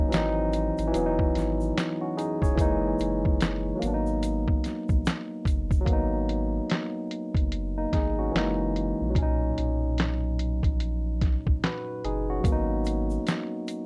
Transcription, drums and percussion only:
0.12 snare loud
0.12 clap medium
0.12 closed hi-hat medium
0.12 shaker medium
0.53 closed hi-hat medium
0.53 shaker medium
0.78 closed hi-hat soft
0.78 shaker soft
0.94 closed hi-hat medium
0.94 shaker medium
1.19 kick medium
1.35 snare soft
1.35 closed hi-hat medium
1.35 shaker soft
1.61 shaker soft
1.78 snare loud
1.78 clap medium
1.78 closed hi-hat medium
1.78 shaker medium
2.19 closed hi-hat medium
2.19 shaker soft
2.42 kick medium
2.42 shaker medium
2.58 kick loud
2.58 closed hi-hat medium
2.58 shaker medium
2.99 closed hi-hat medium
2.99 shaker soft
3.25 kick medium
3.41 snare loud
3.41 clap medium
3.41 closed hi-hat medium
3.41 shaker medium
3.82 closed hi-hat medium
3.82 shaker soft
4.07 shaker soft
4.23 closed hi-hat medium
4.23 shaker medium
4.48 kick medium
4.64 snare soft
4.64 closed hi-hat medium
4.64 shaker soft
4.89 kick medium
4.89 shaker soft
5.06 snare loud
5.06 clap medium
5.06 closed hi-hat medium
5.06 shaker medium
5.45 kick medium
5.45 closed hi-hat medium
5.45 shaker soft
5.71 kick medium
5.71 shaker medium
5.86 kick loud
5.86 closed hi-hat medium
6.29 closed hi-hat medium
6.70 snare loud
6.70 clap medium
6.70 closed hi-hat medium
7.11 closed hi-hat medium
7.35 kick medium
7.35 closed hi-hat soft
7.52 closed hi-hat medium
7.93 kick medium
7.93 snare soft
7.93 closed hi-hat medium
8.36 snare loud
8.36 clap medium
8.36 closed hi-hat medium
8.76 closed hi-hat medium
9.15 kick loud
9.15 closed hi-hat medium
9.58 closed hi-hat medium
9.98 snare loud
9.98 clap medium
9.98 closed hi-hat medium
10.39 closed hi-hat medium
10.63 kick medium
10.63 closed hi-hat soft
10.80 closed hi-hat medium
11.21 kick medium
11.21 snare soft
11.21 closed hi-hat medium
11.47 kick medium
11.64 snare loud
11.64 clap medium
11.64 closed hi-hat medium
12.05 closed hi-hat medium
12.44 kick loud
12.44 closed hi-hat medium
12.44 shaker medium
12.85 closed hi-hat medium
12.85 shaker medium
13.10 shaker soft
13.27 snare loud
13.27 clap medium
13.27 closed hi-hat medium
13.27 shaker medium
13.68 closed hi-hat medium
13.68 shaker soft

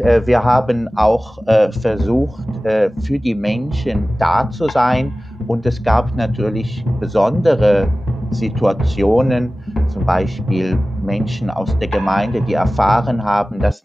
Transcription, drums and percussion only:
0.03 taiko medium
0.03 taiko low-mid medium
0.03 taiko high medium
0.43 taiko low-mid medium
0.43 taiko high soft
0.53 taiko low-mid medium
0.53 taiko high medium
0.93 taiko high soft
1.01 taiko medium
1.01 taiko high medium
1.41 taiko high soft
1.51 taiko low-mid medium
1.51 taiko high medium
1.76 taiko medium
1.76 taiko low-mid medium
1.90 taiko high soft
1.99 taiko medium
1.99 taiko mid medium
1.99 taiko high medium
2.38 taiko mid medium
2.38 taiko high soft
2.48 taiko mid medium
2.48 taiko high medium
2.87 taiko high soft
2.97 taiko medium
2.97 taiko high medium
3.36 taiko high soft
3.46 taiko mid medium
3.46 taiko high medium
3.71 taiko medium
3.71 taiko mid medium
3.85 taiko high soft
3.95 taiko loud
3.95 taiko low-mid medium
3.95 taiko high medium
4.09 taiko low-mid medium
4.19 taiko low-mid medium
4.33 taiko low-mid medium
4.33 taiko high soft
4.43 taiko low-mid medium
4.43 taiko high medium
4.68 taiko rim medium
4.82 taiko high soft
4.92 taiko medium
4.92 taiko low-mid medium
4.92 taiko high medium
5.31 taiko high soft
5.41 taiko low-mid medium
5.41 taiko high medium
5.66 taiko medium
5.66 taiko low-mid medium
5.79 taiko high soft
5.89 taiko medium
5.89 taiko low-mid medium
5.89 taiko mid medium
5.89 taiko high soft
6.04 taiko low-mid medium
6.04 taiko mid medium
6.14 taiko low-mid medium
6.14 taiko mid medium
6.14 taiko high soft
6.28 taiko low-mid medium
6.28 taiko mid medium
6.28 taiko high soft
6.38 taiko low-mid medium
6.38 taiko mid medium
6.38 taiko high soft
6.53 taiko low-mid medium
6.53 taiko mid medium
6.63 taiko low-mid medium
6.63 taiko mid medium
6.77 taiko low-mid medium
6.77 taiko mid medium
6.77 taiko high soft
6.86 taiko medium
6.86 taiko low-mid medium
6.86 taiko mid medium
6.86 taiko high medium
7.25 taiko high soft
7.35 taiko low-mid medium
7.35 taiko mid medium
7.35 taiko high medium
7.59 taiko medium
7.59 taiko low-mid medium
7.59 taiko mid medium
7.73 taiko high medium
7.83 taiko loud
7.83 taiko high medium
8.07 taiko low-mid loud
8.07 taiko mid medium
8.22 taiko high soft
8.31 taiko low-mid medium
8.31 taiko mid medium
8.31 taiko high medium
8.46 taiko low-mid medium
8.46 taiko mid medium
8.55 taiko low-mid medium
8.55 taiko mid medium
8.71 taiko high soft
8.79 taiko loud
8.79 taiko low-mid medium
8.79 taiko mid medium
8.79 taiko high medium
9.04 taiko high soft
9.18 taiko low-mid medium
9.18 taiko mid medium
9.18 taiko high soft
9.27 taiko low-mid medium
9.27 taiko mid medium
9.27 taiko high medium
9.67 taiko high medium
9.76 taiko loud
9.76 taiko high medium
10.00 taiko low-mid loud
10.00 taiko mid medium
10.15 taiko high soft
10.24 taiko low-mid medium
10.24 taiko mid medium
10.24 taiko high medium
10.39 taiko low-mid medium
10.39 taiko mid medium
10.48 taiko low-mid medium
10.48 taiko mid medium
10.63 taiko high soft
10.72 taiko medium
10.72 taiko low-mid medium
10.72 taiko mid medium
10.72 taiko high medium
10.97 taiko high soft
11.11 taiko low-mid medium
11.11 taiko mid medium
11.11 taiko high soft
11.20 taiko low-mid medium
11.20 taiko mid medium
11.20 taiko high medium
11.59 taiko high soft
11.68 taiko medium
11.68 taiko low-mid loud
11.68 taiko mid medium
11.68 taiko high medium
11.93 taiko rim medium
12.07 taiko high soft
12.16 taiko low-mid medium
12.16 taiko mid medium
12.16 taiko high medium
12.31 taiko low-mid medium
12.31 taiko mid medium
12.40 taiko low-mid medium
12.40 taiko mid loud
12.55 taiko high soft
12.64 taiko medium
12.64 taiko low-mid medium
12.64 taiko mid medium
12.64 taiko high medium
12.88 taiko low-mid loud
12.88 taiko mid loud
12.88 taiko high soft
13.03 taiko high soft
13.12 taiko high medium
13.51 taiko high medium
13.60 taiko medium
13.60 taiko low-mid loud
13.60 taiko mid medium
13.60 taiko high medium

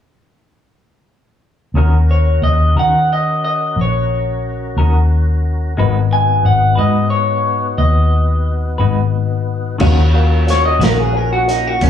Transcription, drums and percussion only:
9.80 kick medium
9.80 crash medium
10.48 snare soft
10.48 closed hi-hat soft
10.81 snare loud
10.81 closed hi-hat medium
11.49 closed hi-hat medium
11.81 kick medium
11.81 closed hi-hat medium

